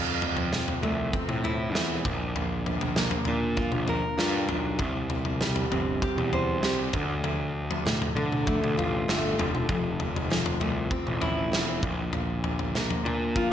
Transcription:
Already playing: picked electric bass F2, steel-string acoustic guitar F2
0.22 floor tom
0.37 floor tom
0.53 steel-string acoustic guitar F3, snare, mid tom
0.68 floor tom
0.82 picked electric bass C2, steel-string acoustic guitar A3, floor tom
1.13 steel-string acoustic guitar C4, kick, floor tom
1.28 picked electric bass A2, mid tom
1.44 steel-string acoustic guitar E4, floor tom
1.75 picked electric bass E2, steel-string acoustic guitar C4, snare
2.05 picked electric bass A#1, steel-string acoustic guitar A#2, kick, floor tom
2.36 steel-string acoustic guitar A#2, floor tom
2.66 floor tom
2.81 floor tom
2.96 steel-string acoustic guitar A#3, snare, mid tom
3.11 floor tom
3.25 picked electric bass A#2, steel-string acoustic guitar D4, floor tom
3.57 steel-string acoustic guitar F4, kick, floor tom
3.72 picked electric bass A#1, mid tom
3.88 steel-string acoustic guitar A#4, floor tom
4.18 picked electric bass G2, steel-string acoustic guitar F4, snare
4.49 picked electric bass B1, steel-string acoustic guitar D4, floor tom
4.79 picked electric bass C2, steel-string acoustic guitar C3, kick, floor tom
5.10 floor tom
5.25 floor tom
5.41 steel-string acoustic guitar G3, snare, mid tom
5.56 floor tom
5.71 picked electric bass G1, steel-string acoustic guitar C4, floor tom
6.02 steel-string acoustic guitar G4, kick, floor tom
6.16 picked electric bass E2, mid tom
6.33 steel-string acoustic guitar C5, floor tom
6.63 picked electric bass C2, steel-string acoustic guitar G4, snare
6.93 picked electric bass D2, steel-string acoustic guitar D2, kick, floor tom
7.24 steel-string acoustic guitar D2, floor tom
7.71 floor tom
7.85 steel-string acoustic guitar A2, snare, mid tom
8.02 floor tom
8.15 picked electric bass D3, steel-string acoustic guitar D3, floor tom
8.32 mid tom
8.47 steel-string acoustic guitar A3, kick, floor tom
8.62 picked electric bass D2, mid tom
8.77 picked electric bass A1, steel-string acoustic guitar F4, floor tom
9.08 picked electric bass G1, steel-string acoustic guitar A3, snare
9.38 picked electric bass F1, steel-string acoustic guitar D3, floor tom
9.55 mid tom
9.69 picked electric bass F1, steel-string acoustic guitar F2, kick, floor tom
10.00 floor tom
10.16 floor tom
10.30 steel-string acoustic guitar F3, snare, mid tom
10.46 floor tom
10.60 picked electric bass C2, steel-string acoustic guitar A3, floor tom
10.91 steel-string acoustic guitar C4, kick, floor tom
11.07 picked electric bass A1, mid tom
11.21 steel-string acoustic guitar E4, floor tom
11.52 picked electric bass E1, steel-string acoustic guitar C4, snare
11.82 picked electric bass A#1, steel-string acoustic guitar A#2, kick, floor tom
12.13 steel-string acoustic guitar A#2, floor tom
12.44 floor tom
12.59 floor tom
12.75 steel-string acoustic guitar A#3, snare, mid tom
12.90 floor tom
13.04 picked electric bass A#2, steel-string acoustic guitar D4, floor tom
13.36 steel-string acoustic guitar F4, kick, floor tom

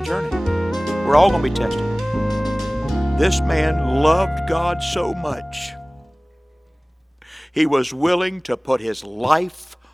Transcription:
Already playing: upright bass D#2
0.06 trumpet A#4, hi-hat pedal, ride
0.31 grand piano G#3 C4 D#4 F4, trumpet F#4, muted upright bass stroke, kick, ride
0.46 upright bass F2, trumpet A#4, ride
0.72 trumpet C5, snare
0.87 grand piano G#3 C4 D#4 G#4, cross-stick, hi-hat pedal, ride
1.13 upright bass B1, ride
1.28 upright bass A#1, grand piano G#3 B3 D4 F4, trumpet B4, ride
1.56 trumpet A#4
1.70 upright bass A1, hi-hat pedal, ride
1.99 trumpet C5, ride
2.13 upright bass G#1, grand piano A#3 C4 D#4 G#4
2.29 snare
2.44 snare
2.59 cross-stick, snare, hi-hat pedal, ride
2.74 upright bass A#1
2.82 grand piano C#3 G#3
2.88 upright bass C#2, grand piano B3 D#4, trumpet F5, kick, crash
2.94 grand piano F4
3.52 grand piano G#4
3.60 grand piano B4
3.68 grand piano D#5
3.77 grand piano G#5
3.87 grand piano B5
3.98 grand piano D#6
4.09 grand piano G#6
4.22 grand piano B6

